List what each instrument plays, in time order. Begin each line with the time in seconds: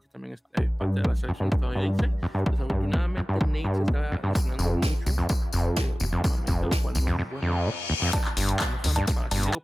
0.57 acid bass G2, kick
0.81 acid bass G2
1.04 acid bass D3, kick
1.28 acid bass F2
1.40 acid bass G2
1.52 acid bass G2, kick
1.75 acid bass G2
1.99 acid bass D3, kick
2.23 acid bass F2
2.34 acid bass G2
2.46 acid bass G2, kick
2.70 acid bass G2, kick
2.93 acid bass D3, kick
3.17 acid bass F2
3.29 acid bass G2
3.41 acid bass G2, kick
3.64 acid bass G2
3.88 acid bass D3, kick
4.12 acid bass F2
4.23 acid bass G2
4.35 kick, tambourine
4.59 analog synth bass F1, acid bass F2, tambourine
4.82 acid bass C3, kick, snare, tambourine
5.06 analog synth bass C2, acid bass D#2, tambourine
5.18 acid bass F2
5.29 acid bass F2, kick, tambourine
5.53 analog synth bass F1, acid bass F2, tambourine
5.76 acid bass C3, kick, snare, tambourine
6.00 analog synth bass F1, acid bass D#2, tambourine
6.12 acid bass F2
6.24 acid bass F2, kick, tambourine
6.47 analog synth bass F1, acid bass F2, kick, tambourine
6.71 acid bass C3, kick, snare, tambourine
6.95 analog synth bass C2, acid bass D#2, tambourine
7.07 acid bass F2, closed hi-hat
7.19 acid bass F2, reverse cymbal
7.42 acid bass F2
7.66 acid bass C3
7.90 acid bass D#2
8.02 acid bass F2
8.13 kick, closed hi-hat, tambourine, cowbell
8.25 clap
8.37 analog synth bass G1, acid bass G2, open hi-hat, tambourine
8.49 closed hi-hat
8.60 acid bass D3, kick, snare, clap, closed hi-hat, tambourine, cowbell
8.84 analog synth bass D2, acid bass F2, open hi-hat, tambourine
8.96 acid bass G2, closed hi-hat, cowbell
9.07 kick, closed hi-hat, tambourine
9.31 analog synth bass G1, acid bass G2, open hi-hat, tambourine, cowbell
9.43 closed hi-hat